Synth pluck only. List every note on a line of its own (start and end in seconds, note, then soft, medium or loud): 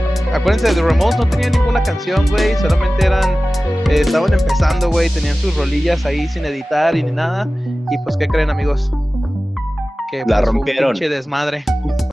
0.00 0.48 B3 medium
0.00 0.27 D4 medium
0.00 1.10 F#5 loud
0.06 1.31 D5 medium
0.27 1.54 B4 medium
0.48 1.54 F#4 medium
0.69 1.54 D4 medium
0.90 1.53 B3 medium
1.11 1.54 F#5 loud
1.32 1.53 D5 medium
1.54 2.79 B5 loud
1.75 3.00 G5 medium
1.96 3.22 G4 medium
2.17 3.22 D4 loud
2.38 3.23 B3 medium
2.59 3.23 G3 medium
2.81 3.23 B5 loud
3.02 3.23 G5 medium
3.23 4.48 A#5 loud
3.43 4.69 F#5 medium
3.65 4.91 F#4 medium
3.86 4.92 C#4 loud
4.07 4.92 A#3 medium
4.28 4.92 F#3 medium
4.49 4.92 A#5 loud
4.70 4.90 F#5 medium
5.13 6.38 D5 medium
5.34 6.61 B4 medium
5.55 6.82 F#4 medium
5.76 7.03 D4 medium
5.97 7.24 B3 medium
6.18 6.60 F#5 loud
6.39 6.81 D5 medium
6.61 7.86 F#5 loud
6.82 8.07 D5 medium
7.03 8.30 B4 medium
7.24 8.30 F#4 medium
7.45 8.30 D4 medium
7.66 8.29 B3 medium
7.87 8.30 F#5 loud
8.08 8.29 D5 medium
8.30 9.55 B5 loud
8.51 9.76 G5 medium
8.72 9.99 G4 medium
8.93 9.98 D4 medium
9.14 9.99 B3 medium
9.35 9.99 G3 medium
9.57 9.99 B5 medium
9.78 9.99 G5 medium
9.99 11.25 A#5 medium
10.19 11.46 F#5 medium
10.41 11.67 F#4 medium
10.62 11.68 C#4 medium
11.68 12.11 F#5 loud
11.89 12.11 D5 medium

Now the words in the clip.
Acuérdense, de Ramones no tenían ninguna canción, güey. Solamente eran, eh, estaban empezando, güey. Tenían sus rolillas ahí sin editar y ni nada. Y pues, ¿qué creen, amigos? Que La pues, un rompieron. pinche desmadre.